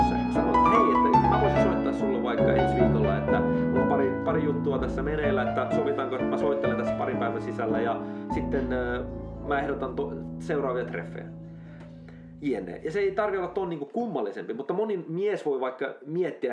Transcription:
0.00 0.34 B1 medium
0.00 0.55 G#5 medium
0.35 0.71 B3 medium
0.35 0.71 D4 medium
0.35 0.71 E4 medium
0.54 0.65 B5 medium
0.66 0.75 D6 medium
0.75 1.11 B3 soft
0.75 1.12 D4 soft
0.75 1.12 E4 medium
0.75 0.95 C#6 medium
0.95 1.15 B5 medium
1.13 1.55 C#2 medium
1.13 1.24 A5 medium
1.24 1.35 G#5 medium
1.34 1.45 F#5 medium
1.44 1.56 D5 medium
1.56 1.96 A3 soft
1.56 1.95 C#4 soft
1.56 1.96 E4 medium
1.56 2.38 E5 medium
2.00 2.35 A3 soft
2.00 2.35 C#4 soft
2.00 2.36 E4 soft
2.38 2.80 C#2 soft
2.38 2.78 A3 soft
2.38 2.78 E4 soft
2.38 2.78 G4 soft
2.38 2.59 C#5 medium
2.59 2.81 F#5 medium
2.79 3.27 D2 medium
2.79 3.25 A3 soft
2.79 3.25 D4 soft
2.79 3.25 F#4 soft
2.79 3.04 E5 medium
3.04 3.28 D5 medium
3.28 3.75 E2 soft
3.28 3.72 G#3 soft
3.28 3.73 D4 soft
3.28 3.73 E4 soft
3.28 3.74 B4 medium
3.76 4.13 A2 soft
3.76 4.18 C#4 soft
3.76 4.18 E4 soft
3.76 4.27 B4 medium
4.27 4.63 E2 soft
4.27 5.02 A4 soft
4.78 5.11 A1 soft
5.23 5.71 A2 soft
5.23 5.47 D5 medium
5.47 5.72 F5 medium
5.71 6.16 A3 soft
5.71 6.16 D4 soft
5.71 6.16 F4 soft
5.71 6.19 E5 medium
6.19 6.60 A3 soft
6.19 6.61 D4 soft
6.19 6.61 F4 soft
6.19 6.42 D5 medium
6.41 6.64 C#5 medium
6.64 7.11 A2 soft
6.64 6.87 D5 medium
6.87 8.30 E5 medium
7.13 7.66 G#3 soft
7.13 7.66 D4 soft
7.13 7.66 E4 soft
7.70 8.27 G#3 soft
7.70 8.27 D4 soft
7.70 8.27 E4 soft
8.30 11.85 A1 soft
8.30 11.85 E2 soft
8.30 11.84 A5 soft
9.44 12.98 E4 soft
9.44 13.00 A4 soft
9.44 13.02 C#5 soft

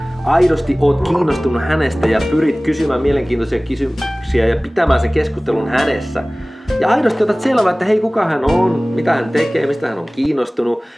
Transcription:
0.00 0.66 E1 medium
0.00 1.27 A3 medium
0.00 1.29 C4 medium
0.00 1.31 E4 soft
0.00 1.32 G4 medium
0.00 0.98 A4 medium
0.00 0.24 A5 soft
0.19 0.50 G5 soft
0.41 0.83 E5 soft
0.41 snare soft
0.41 hi-hat pedal soft
0.64 1.02 D5 soft
0.70 0.98 C2 medium
0.87 1.13 C5 soft
1.00 1.27 E2 medium
1.09 1.39 A4 soft
1.30 2.14 D#2 medium
1.30 2.15 G4 medium
1.30 brush sweep soft
1.30 snare soft
1.91 4.88 A#3 soft
1.91 4.89 C#4 soft
1.91 4.90 F4 soft
1.96 2.79 G4 soft
2.16 3.03 D2 medium
2.16 2.19 A4 medium
2.16 snare soft
2.16 hi-hat pedal soft
2.21 3.66 A#4 medium
2.78 4.88 D#4 soft
2.78 4.89 G4 soft
2.78 snare soft
3.07 4.23 A#1 medium
3.07 brush sweep soft
3.98 snare soft
3.98 hi-hat pedal soft
4.02 4.90 G5 medium
4.27 4.55 C#2 medium
4.57 4.85 D#2 medium
4.87 6.34 D2 medium
4.87 5.53 F5 medium
4.87 brush sweep soft
5.49 8.46 C4 soft
5.49 8.46 D4 soft
5.49 7.25 F4 soft
5.49 7.26 G4 soft
5.49 5.79 E5 medium
5.78 6.71 E5 medium
5.78 snare soft
5.78 hi-hat pedal medium
6.39 muted upright bass stroke soft
6.67 8.43 A2 medium
6.67 8.15 C5 medium
6.67 brush sweep soft
6.67 snare soft
7.27 8.46 F4 soft
7.27 8.46 G4 soft
7.27 8.47 A4 soft
7.57 snare soft
7.57 hi-hat pedal medium
8.44 10.21 A#2 medium
8.44 10.22 A#3 medium
8.44 10.23 C#4 soft
8.44 10.25 D#4 soft
8.44 brush sweep soft
8.44 snare soft
8.49 10.26 G#4 medium
8.49 9.39 A#4 medium
9.36 10.26 C#5 medium
9.36 snare soft
9.36 hi-hat pedal soft

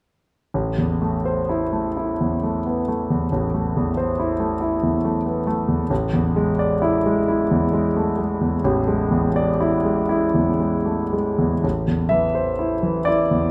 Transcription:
0.54 3.29 A1 soft
0.78 1.16 E2 soft
1.02 1.40 A3 soft
1.25 1.63 C5 soft
1.49 1.87 E4 soft
1.73 2.11 A3 soft
1.97 2.34 E4 soft
2.21 2.58 E2 soft
2.43 2.80 A3 soft
2.66 2.89 B3 soft
2.88 3.24 A3 soft
3.10 3.46 E2 soft
3.32 5.86 A1 soft
3.54 3.89 A3 soft
3.77 4.11 E2 soft
3.97 4.32 C5 soft
4.20 4.54 E4 soft
4.40 4.74 A3 soft
4.61 4.95 E4 soft
4.83 5.17 E2 soft
5.05 5.38 A3 soft
5.26 5.47 B3 soft
5.47 5.82 A3 soft
5.68 5.91 E2 soft
5.90 8.61 A1 medium
6.14 6.50 E2 soft
6.36 6.73 G#3 soft
6.59 6.96 D5 soft
6.82 7.19 E4 medium
7.06 7.42 G#3 soft
7.28 7.65 E4 soft
7.51 7.88 E2 soft
7.73 8.10 G#3 soft
7.97 8.19 A3 soft
8.18 8.55 G#3 soft
8.41 8.78 E2 soft
8.64 11.59 A1 medium
8.88 9.26 G#3 soft
9.11 9.50 E2 soft
9.36 9.75 D5 soft
9.61 10.00 E4 medium
9.85 10.24 G#3 soft
10.09 10.50 E4 soft
10.34 10.76 E2 soft
10.60 11.02 G#3 soft
10.86 11.13 A3 soft
11.13 11.54 G#3 soft
11.38 11.63 E2 soft
11.64 13.51 A1 soft
11.88 12.26 E2 soft
12.09 12.50 E3 soft
12.09 13.06 E5 medium
12.35 12.74 C5 soft
12.59 12.97 E4 soft
12.83 13.21 E3 soft
13.05 13.45 E4 soft
13.05 13.51 D5 medium
13.31 13.51 E2 soft

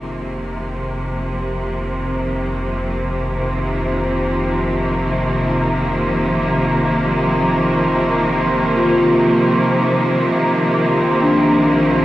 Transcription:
0.00 10.20 F1 medium
0.00 12.05 C3 medium
0.00 12.05 D#3 medium
0.00 12.05 F3 medium
0.00 12.05 A#3 medium
0.00 0.92 D#4 soft
1.39 3.87 G4 soft
8.76 10.69 F4 medium
10.25 12.05 A#1 medium
11.22 12.05 D4 medium

